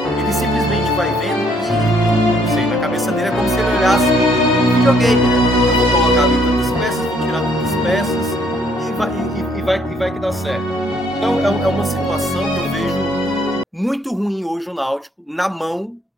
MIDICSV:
0, 0, Header, 1, 7, 480
1, 0, Start_track
1, 0, Tempo, 817439
1, 26, Time_signature, 4, 2, 24, 8
1, 2426, Tempo, 878477
1, 5786, Tempo, 849858
1, 7680, End_track
2, 0, Start_track
2, 0, Title_t, "Violin section"
2, 0, Program_c, 0, 48
2, 28, Note_on_c, 0, 81, 87
2, 746, Note_on_c, 0, 79, 80
2, 750, Note_off_c, 0, 81, 0
2, 864, Note_on_c, 0, 76, 76
2, 866, Note_off_c, 0, 79, 0
2, 972, Note_on_c, 0, 77, 91
2, 983, Note_off_c, 0, 76, 0
2, 1459, Note_on_c, 0, 74, 86
2, 1461, Note_off_c, 0, 77, 0
2, 1583, Note_off_c, 0, 74, 0
2, 1593, Note_on_c, 0, 72, 75
2, 1699, Note_on_c, 0, 71, 80
2, 1709, Note_off_c, 0, 72, 0
2, 1820, Note_off_c, 0, 71, 0
2, 1832, Note_on_c, 0, 72, 80
2, 1937, Note_on_c, 0, 75, 108
2, 1947, Note_off_c, 0, 72, 0
2, 2886, Note_off_c, 0, 75, 0
2, 2905, Note_on_c, 0, 83, 104
2, 3857, Note_on_c, 0, 82, 75
2, 3862, Note_off_c, 0, 83, 0
2, 5286, Note_off_c, 0, 82, 0
2, 5786, Note_on_c, 0, 78, 75
2, 6728, Note_off_c, 0, 78, 0
2, 6747, Note_on_c, 0, 85, 71
2, 6986, Note_off_c, 0, 85, 0
2, 6996, Note_on_c, 0, 87, 72
2, 7115, Note_off_c, 0, 87, 0
2, 7117, Note_on_c, 0, 85, 65
2, 7229, Note_on_c, 0, 83, 74
2, 7234, Note_off_c, 0, 85, 0
2, 7680, Note_off_c, 0, 83, 0
2, 7680, End_track
3, 0, Start_track
3, 0, Title_t, "Violin section"
3, 0, Program_c, 1, 48
3, 26, Note_on_c, 1, 69, 75
3, 744, Note_on_c, 1, 67, 70
3, 749, Note_off_c, 1, 69, 0
3, 862, Note_on_c, 1, 64, 68
3, 863, Note_off_c, 1, 67, 0
3, 981, Note_on_c, 1, 65, 82
3, 984, Note_off_c, 1, 64, 0
3, 1455, Note_off_c, 1, 65, 0
3, 1464, Note_on_c, 1, 62, 73
3, 1580, Note_on_c, 1, 60, 67
3, 1585, Note_off_c, 1, 62, 0
3, 1700, Note_on_c, 1, 59, 72
3, 1702, Note_off_c, 1, 60, 0
3, 1816, Note_on_c, 1, 60, 67
3, 1821, Note_off_c, 1, 59, 0
3, 1929, Note_on_c, 1, 63, 88
3, 1938, Note_off_c, 1, 60, 0
3, 2883, Note_off_c, 1, 63, 0
3, 2909, Note_on_c, 1, 71, 100
3, 3864, Note_off_c, 1, 71, 0
3, 3864, Note_on_c, 1, 70, 68
3, 5290, Note_off_c, 1, 70, 0
3, 5785, Note_on_c, 1, 66, 62
3, 6728, Note_off_c, 1, 66, 0
3, 6747, Note_on_c, 1, 73, 63
3, 6987, Note_on_c, 1, 75, 61
3, 6990, Note_off_c, 1, 73, 0
3, 7110, Note_off_c, 1, 75, 0
3, 7111, Note_on_c, 1, 73, 55
3, 7231, Note_off_c, 1, 73, 0
3, 7232, Note_on_c, 1, 71, 64
3, 7680, Note_off_c, 1, 71, 0
3, 7680, End_track
4, 0, Start_track
4, 0, Title_t, "Grand piano"
4, 0, Program_c, 2, 0
4, 0, Control_c, 2, 64, 127
4, 30, Note_on_c, 2, 38, 53
4, 38, Control_c, 2, 64, 0
4, 131, Control_c, 2, 64, 127
4, 153, Note_on_c, 2, 65, 46
4, 275, Note_on_c, 2, 62, 43
4, 344, Note_off_c, 2, 65, 0
4, 395, Note_on_c, 2, 45, 40
4, 465, Note_off_c, 2, 62, 0
4, 514, Note_on_c, 2, 62, 47
4, 584, Note_off_c, 2, 45, 0
4, 634, Note_on_c, 2, 45, 45
4, 703, Note_off_c, 2, 62, 0
4, 757, Note_on_c, 2, 62, 46
4, 822, Note_off_c, 2, 45, 0
4, 873, Note_on_c, 2, 65, 48
4, 944, Note_off_c, 2, 62, 0
4, 965, Note_off_c, 2, 38, 0
4, 997, Note_on_c, 2, 45, 52
4, 1062, Note_off_c, 2, 65, 0
4, 1112, Note_on_c, 2, 65, 46
4, 1184, Note_off_c, 2, 45, 0
4, 1228, Note_on_c, 2, 62, 49
4, 1302, Note_off_c, 2, 65, 0
4, 1347, Note_on_c, 2, 45, 47
4, 1420, Note_off_c, 2, 62, 0
4, 1472, Note_on_c, 2, 62, 51
4, 1539, Note_off_c, 2, 45, 0
4, 1594, Note_on_c, 2, 45, 44
4, 1660, Note_off_c, 2, 62, 0
4, 1707, Note_on_c, 2, 62, 50
4, 1780, Note_off_c, 2, 45, 0
4, 1828, Note_on_c, 2, 65, 51
4, 1896, Note_off_c, 2, 62, 0
4, 1944, Note_off_c, 2, 65, 0
4, 1949, Note_on_c, 2, 35, 68
4, 1954, Control_c, 2, 64, 0
4, 2034, Control_c, 2, 64, 127
4, 2072, Note_on_c, 2, 66, 50
4, 2187, Note_on_c, 2, 63, 50
4, 2260, Note_off_c, 2, 66, 0
4, 2307, Note_on_c, 2, 42, 46
4, 2380, Note_off_c, 2, 63, 0
4, 2431, Note_on_c, 2, 63, 53
4, 2498, Note_off_c, 2, 42, 0
4, 2546, Note_on_c, 2, 42, 51
4, 2618, Note_off_c, 2, 63, 0
4, 2669, Note_on_c, 2, 63, 48
4, 2739, Note_off_c, 2, 42, 0
4, 2793, Note_on_c, 2, 66, 46
4, 2862, Note_off_c, 2, 63, 0
4, 2888, Note_off_c, 2, 35, 0
4, 2917, Note_on_c, 2, 42, 53
4, 2982, Note_off_c, 2, 66, 0
4, 3031, Note_on_c, 2, 66, 47
4, 3102, Note_off_c, 2, 42, 0
4, 3143, Note_on_c, 2, 63, 48
4, 3216, Note_off_c, 2, 66, 0
4, 3262, Note_on_c, 2, 42, 42
4, 3331, Note_off_c, 2, 63, 0
4, 3381, Note_on_c, 2, 63, 45
4, 3451, Note_off_c, 2, 42, 0
4, 3492, Note_on_c, 2, 42, 38
4, 3571, Note_off_c, 2, 63, 0
4, 3609, Note_on_c, 2, 63, 41
4, 3689, Note_off_c, 2, 42, 0
4, 3730, Note_on_c, 2, 66, 39
4, 3809, Note_off_c, 2, 63, 0
4, 3858, Note_off_c, 2, 66, 0
4, 3859, Note_on_c, 2, 39, 48
4, 3874, Control_c, 2, 64, 0
4, 3981, Control_c, 2, 64, 127
4, 3981, Note_on_c, 2, 66, 37
4, 4100, Note_on_c, 2, 63, 37
4, 4177, Note_off_c, 2, 66, 0
4, 4223, Note_on_c, 2, 46, 34
4, 4297, Note_off_c, 2, 63, 0
4, 4347, Note_on_c, 2, 63, 34
4, 4419, Note_off_c, 2, 46, 0
4, 4474, Note_on_c, 2, 46, 34
4, 4541, Note_off_c, 2, 63, 0
4, 4589, Note_on_c, 2, 63, 34
4, 4666, Note_off_c, 2, 46, 0
4, 4712, Note_on_c, 2, 66, 33
4, 4784, Note_off_c, 2, 63, 0
4, 4809, Note_off_c, 2, 39, 0
4, 4831, Note_on_c, 2, 46, 38
4, 4906, Note_off_c, 2, 66, 0
4, 4954, Note_on_c, 2, 66, 33
4, 5024, Note_off_c, 2, 46, 0
4, 5075, Note_on_c, 2, 63, 34
4, 5145, Note_off_c, 2, 66, 0
4, 5192, Note_on_c, 2, 46, 32
4, 5265, Note_off_c, 2, 63, 0
4, 5309, Note_on_c, 2, 63, 35
4, 5382, Note_off_c, 2, 46, 0
4, 5432, Note_on_c, 2, 46, 28
4, 5501, Note_off_c, 2, 63, 0
4, 5550, Note_on_c, 2, 63, 33
4, 5622, Note_off_c, 2, 46, 0
4, 5663, Note_on_c, 2, 66, 30
4, 5739, Note_off_c, 2, 63, 0
4, 5782, Note_on_c, 2, 42, 44
4, 5783, Note_off_c, 2, 66, 0
4, 5795, Control_c, 2, 64, 0
4, 5904, Note_on_c, 2, 66, 35
4, 5905, Control_c, 2, 64, 127
4, 6022, Note_on_c, 2, 61, 37
4, 6099, Note_off_c, 2, 66, 0
4, 6145, Note_on_c, 2, 49, 32
4, 6218, Note_off_c, 2, 61, 0
4, 6266, Note_on_c, 2, 61, 34
4, 6340, Note_off_c, 2, 49, 0
4, 6386, Note_on_c, 2, 49, 36
4, 6460, Note_off_c, 2, 61, 0
4, 6506, Note_on_c, 2, 61, 35
4, 6580, Note_off_c, 2, 49, 0
4, 6634, Note_on_c, 2, 66, 35
4, 6700, Note_off_c, 2, 61, 0
4, 6726, Note_off_c, 2, 42, 0
4, 6756, Note_on_c, 2, 49, 41
4, 6825, Note_off_c, 2, 66, 0
4, 6878, Note_on_c, 2, 66, 36
4, 6947, Note_off_c, 2, 49, 0
4, 7001, Note_on_c, 2, 61, 39
4, 7068, Note_off_c, 2, 66, 0
4, 7120, Note_on_c, 2, 49, 36
4, 7189, Note_off_c, 2, 61, 0
4, 7236, Note_on_c, 2, 61, 40
4, 7307, Note_off_c, 2, 49, 0
4, 7356, Note_on_c, 2, 49, 35
4, 7424, Note_off_c, 2, 61, 0
4, 7473, Note_on_c, 2, 61, 41
4, 7542, Note_off_c, 2, 49, 0
4, 7587, Note_on_c, 2, 66, 39
4, 7659, Note_off_c, 2, 61, 0
4, 7680, Note_off_c, 2, 66, 0
4, 7680, End_track
5, 0, Start_track
5, 0, Title_t, "Viola section"
5, 0, Program_c, 3, 48
5, 18, Note_on_c, 3, 50, 55
5, 21, Note_on_c, 3, 65, 53
5, 135, Note_off_c, 3, 50, 0
5, 145, Note_on_c, 3, 53, 50
5, 261, Note_on_c, 3, 57, 51
5, 268, Note_off_c, 3, 53, 0
5, 386, Note_off_c, 3, 57, 0
5, 387, Note_on_c, 3, 53, 52
5, 506, Note_on_c, 3, 50, 55
5, 508, Note_off_c, 3, 53, 0
5, 627, Note_off_c, 3, 50, 0
5, 629, Note_on_c, 3, 53, 55
5, 740, Note_on_c, 3, 57, 51
5, 748, Note_off_c, 3, 53, 0
5, 863, Note_off_c, 3, 57, 0
5, 867, Note_on_c, 3, 53, 47
5, 987, Note_off_c, 3, 53, 0
5, 990, Note_on_c, 3, 50, 59
5, 1100, Note_off_c, 3, 50, 0
5, 1108, Note_on_c, 3, 53, 55
5, 1226, Note_on_c, 3, 57, 55
5, 1228, Note_off_c, 3, 53, 0
5, 1344, Note_on_c, 3, 53, 58
5, 1347, Note_off_c, 3, 57, 0
5, 1466, Note_off_c, 3, 53, 0
5, 1468, Note_on_c, 3, 50, 58
5, 1587, Note_off_c, 3, 50, 0
5, 1591, Note_on_c, 3, 53, 57
5, 1707, Note_on_c, 3, 57, 63
5, 1708, Note_off_c, 3, 53, 0
5, 1823, Note_on_c, 3, 53, 61
5, 1824, Note_off_c, 3, 57, 0
5, 1916, Note_off_c, 3, 65, 0
5, 1942, Note_off_c, 3, 53, 0
5, 1943, Note_on_c, 3, 59, 70
5, 1947, Note_on_c, 3, 66, 73
5, 2886, Note_off_c, 3, 59, 0
5, 2888, Note_off_c, 3, 66, 0
5, 2904, Note_on_c, 3, 59, 67
5, 2904, Note_on_c, 3, 66, 67
5, 3842, Note_off_c, 3, 59, 0
5, 3842, Note_off_c, 3, 66, 0
5, 3864, Note_on_c, 3, 58, 54
5, 3865, Note_on_c, 3, 66, 51
5, 5654, Note_off_c, 3, 66, 0
5, 5675, Note_off_c, 3, 58, 0
5, 5781, Note_on_c, 3, 66, 44
5, 5783, Note_on_c, 3, 57, 44
5, 6244, Note_off_c, 3, 66, 0
5, 6245, Note_off_c, 3, 57, 0
5, 6272, Note_on_c, 3, 63, 46
5, 6274, Note_on_c, 3, 61, 52
5, 6507, Note_on_c, 3, 59, 48
5, 6513, Note_off_c, 3, 61, 0
5, 6743, Note_off_c, 3, 63, 0
5, 6744, Note_off_c, 3, 59, 0
5, 6750, Note_on_c, 3, 57, 46
5, 6751, Note_on_c, 3, 61, 46
5, 7230, Note_on_c, 3, 54, 52
5, 7230, Note_on_c, 3, 66, 45
5, 7231, Note_off_c, 3, 57, 0
5, 7232, Note_off_c, 3, 61, 0
5, 7468, Note_off_c, 3, 54, 0
5, 7470, Note_on_c, 3, 56, 57
5, 7680, Note_off_c, 3, 56, 0
5, 7680, Note_off_c, 3, 66, 0
5, 7680, End_track
6, 0, Start_track
6, 0, Title_t, "Cello section"
6, 0, Program_c, 4, 48
6, 21, Note_on_c, 4, 50, 59
6, 427, Note_off_c, 4, 50, 0
6, 991, Note_on_c, 4, 45, 71
6, 1390, Note_off_c, 4, 45, 0
6, 1942, Note_on_c, 4, 47, 74
6, 3841, Note_off_c, 4, 47, 0
6, 3860, Note_on_c, 4, 39, 59
6, 4299, Note_off_c, 4, 39, 0
6, 4348, Note_on_c, 4, 44, 61
6, 4573, Note_off_c, 4, 44, 0
6, 4597, Note_on_c, 4, 42, 51
6, 4834, Note_on_c, 4, 39, 48
6, 4836, Note_off_c, 4, 42, 0
6, 5074, Note_off_c, 4, 39, 0
6, 5076, Note_on_c, 4, 37, 48
6, 5308, Note_on_c, 4, 39, 50
6, 5312, Note_off_c, 4, 37, 0
6, 5548, Note_off_c, 4, 39, 0
6, 5552, Note_on_c, 4, 40, 44
6, 5786, Note_on_c, 4, 42, 50
6, 5787, Note_off_c, 4, 40, 0
6, 7680, Note_off_c, 4, 42, 0
6, 7680, End_track
7, 0, Start_track
7, 0, Title_t, "Double bass section"
7, 0, Program_c, 5, 48
7, 19, Note_on_c, 5, 38, 64
7, 426, Note_off_c, 5, 38, 0
7, 982, Note_on_c, 5, 33, 69
7, 1385, Note_off_c, 5, 33, 0
7, 1939, Note_on_c, 5, 35, 71
7, 3840, Note_off_c, 5, 35, 0
7, 3872, Note_on_c, 5, 39, 58
7, 5680, Note_off_c, 5, 39, 0
7, 5782, Note_on_c, 5, 30, 49
7, 7680, Note_off_c, 5, 30, 0
7, 7680, End_track
0, 0, End_of_file